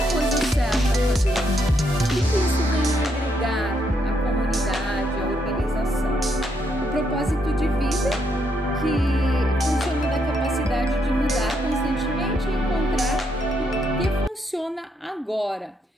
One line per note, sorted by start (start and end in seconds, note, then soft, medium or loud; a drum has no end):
0.00 0.50 D1 medium
0.00 0.18 C4 loud
0.00 0.18 F#4 medium
0.00 0.18 A4 medium
0.00 0.18 D5 medium
0.00 0.18 B5 loud
0.10 closed hi-hat medium
0.21 0.29 C4 medium
0.21 0.29 F#4 medium
0.21 0.29 A4 medium
0.21 0.29 D5 medium
0.21 0.27 E5 loud
0.21 0.29 A5 medium
0.31 0.50 C4 loud
0.31 0.50 F#4 medium
0.31 0.50 A4 medium
0.31 0.50 D5 medium
0.31 0.38 E5 medium
0.31 0.50 F#5 loud
0.31 closed hi-hat medium
0.37 closed hi-hat medium
0.42 snare medium
0.52 2.19 G1 loud
0.52 0.71 B3 loud
0.52 0.71 G4 medium
0.52 0.70 D5 medium
0.52 0.71 D5 medium
0.52 0.71 G5 loud
0.52 kick loud
0.52 closed hi-hat medium
0.73 0.82 B3 medium
0.73 0.82 F4 medium
0.73 0.82 G4 medium
0.73 0.82 D5 medium
0.73 0.82 A5 medium
0.73 snare medium
0.73 closed hi-hat medium
0.84 0.92 B3 medium
0.84 0.92 F4 medium
0.84 0.92 G4 medium
0.84 0.92 D5 medium
0.84 0.92 G5 loud
0.94 1.12 B3 loud
0.94 1.12 F4 medium
0.94 1.12 G4 medium
0.94 1.12 B4 medium
0.94 1.12 D5 medium
0.94 1.12 F5 loud
0.94 closed hi-hat medium
1.15 1.24 B3 medium
1.15 1.24 G4 medium
1.15 1.24 A5 medium
1.15 kick loud
1.15 open hi-hat loud
1.21 closed hi-hat medium
1.26 1.35 B3 medium
1.26 1.35 F4 medium
1.26 1.35 G4 medium
1.26 1.35 D5 medium
1.26 1.33 E5 medium
1.26 1.35 G5 medium
1.37 1.55 B3 medium
1.37 1.55 F4 medium
1.37 1.55 G4 medium
1.37 1.55 D5 medium
1.37 1.44 E5 medium
1.37 1.55 G5 medium
1.37 clap loud
1.37 closed hi-hat medium
1.37 high tom medium
1.47 high tom medium
1.58 1.76 B3 medium
1.58 1.76 F4 medium
1.58 1.76 G4 medium
1.58 1.76 D5 medium
1.58 1.76 B5 loud
1.58 closed hi-hat medium
1.69 kick medium
1.69 mid tom medium
1.79 1.97 B3 medium
1.79 1.98 F4 medium
1.79 1.97 G4 medium
1.79 1.97 D5 medium
1.79 1.97 F5 loud
1.79 closed hi-hat medium
1.79 mid tom medium
2.00 2.19 B3 loud
2.00 2.19 F4 medium
2.00 2.19 G4 medium
2.00 2.19 D5 medium
2.00 2.19 G5 loud
2.00 closed hi-hat medium
2.00 mid tom loud
2.05 closed hi-hat medium
2.11 snare medium
2.11 mid tom medium
2.19 3.88 C2 medium
2.19 12.31 D3 medium
2.19 3.87 G3 medium
2.19 3.89 A3 medium
2.19 3.87 C4 medium
2.19 3.88 C4 medium
2.19 7.24 C4 medium
2.19 3.88 D4 medium
2.19 3.88 E4 medium
2.19 5.56 E4 medium
2.19 3.88 E4 medium
2.19 3.88 A4 medium
2.19 3.89 A4 medium
2.19 3.88 D5 medium
2.19 3.88 G5 medium
2.19 downlifter medium
2.85 open hi-hat medium
3.06 finger snap medium
3.06 clap loud
3.88 5.57 E1 medium
3.88 5.56 G#3 medium
3.88 5.58 G#3 medium
3.88 5.56 C4 medium
3.88 5.57 C4 medium
3.88 5.57 D4 medium
3.88 5.57 E4 medium
3.88 5.57 B4 medium
3.88 5.57 D5 medium
3.88 5.57 G#5 medium
3.92 5.58 B4 medium
4.54 open hi-hat medium
4.75 finger snap medium
4.75 clap loud
5.57 7.26 D1 medium
5.57 7.25 F#3 medium
5.57 7.26 A3 medium
5.57 7.25 C4 medium
5.57 7.26 C4 medium
5.57 7.26 D4 medium
5.57 7.26 E4 medium
5.57 7.26 F#4 medium
5.57 7.27 F#4 medium
5.57 7.26 A4 medium
5.57 7.27 A4 medium
5.57 7.26 D5 medium
5.57 7.26 F#5 medium
6.22 open hi-hat medium
6.44 finger snap medium
6.44 clap loud
7.26 8.95 G1 medium
7.26 8.94 G3 medium
7.26 8.95 G3 medium
7.26 8.94 B3 medium
7.26 8.95 B3 medium
7.26 8.96 B3 medium
7.26 8.95 D4 medium
7.26 8.95 F4 medium
7.26 8.96 F4 medium
7.26 8.95 F4 medium
7.26 8.95 G4 medium
7.26 8.95 D5 medium
7.26 8.95 G5 medium
7.30 8.96 A4 medium
7.92 open hi-hat medium
8.13 finger snap medium
8.13 clap loud
8.95 10.64 C2 medium
8.95 10.63 G3 medium
8.95 10.65 A3 medium
8.95 10.63 C4 medium
8.95 10.64 C4 medium
8.95 10.65 C4 medium
8.95 10.64 D4 medium
8.95 10.64 E4 medium
8.95 10.65 E4 medium
8.95 10.64 E4 medium
8.95 10.64 A4 medium
8.95 10.64 D5 medium
8.95 10.64 G5 medium
8.99 10.65 A4 medium
9.60 9.67 G5 medium
9.60 open hi-hat medium
9.71 9.78 G5 medium
9.82 finger snap medium
9.82 clap loud
10.03 10.10 E5 medium
10.14 10.20 E5 medium
10.35 10.41 E5 medium
10.45 10.52 E5 medium
10.64 12.33 E1 medium
10.64 12.32 G#3 medium
10.64 12.34 G#3 medium
10.64 12.32 C4 medium
10.64 12.33 C4 medium
10.64 12.34 C4 medium
10.64 12.33 D4 medium
10.64 12.33 E4 medium
10.64 12.34 E4 medium
10.64 12.33 E4 medium
10.64 12.33 B4 medium
10.64 12.34 B4 medium
10.64 12.33 D5 medium
10.64 10.84 D5 medium
10.64 12.33 G#5 medium
10.87 11.05 D5 medium
11.30 11.49 C5 medium
11.30 open hi-hat medium
11.51 11.70 E5 medium
11.51 finger snap medium
11.51 clap loud
11.72 12.04 G#5 medium
12.33 14.02 D1 medium
12.33 14.27 D3 medium
12.33 14.01 F#3 medium
12.33 14.03 A3 medium
12.33 14.01 C4 medium
12.33 14.02 C4 medium
12.33 14.03 C4 medium
12.33 14.02 D4 medium
12.33 14.02 E4 medium
12.33 14.02 F#4 medium
12.33 14.03 F#4 medium
12.33 14.02 A4 medium
12.33 14.03 A4 medium
12.33 14.02 D5 medium
12.33 14.02 F#5 medium
12.98 13.05 F#5 medium
12.98 open hi-hat medium
13.09 13.16 F#5 medium
13.20 finger snap medium
13.20 clap loud
13.41 13.48 E5 medium
13.51 13.58 E5 medium
13.73 13.79 E5 medium
13.83 13.90 E5 medium
14.02 14.27 G1 medium
14.02 14.27 G3 medium
14.02 14.27 B3 medium
14.02 14.27 D4 medium
14.02 14.27 F4 medium
14.02 14.27 G4 medium
14.02 14.22 D5 medium
14.02 14.27 D5 medium
14.02 14.27 G5 medium
14.06 14.27 A4 medium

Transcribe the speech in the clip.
a coisa certa a fazer? O que, que isso vem a agregar à comunidade, à organização? O propósito de vida que funciona da capacidade de mudar constantemente e encontrar o que funciona agora.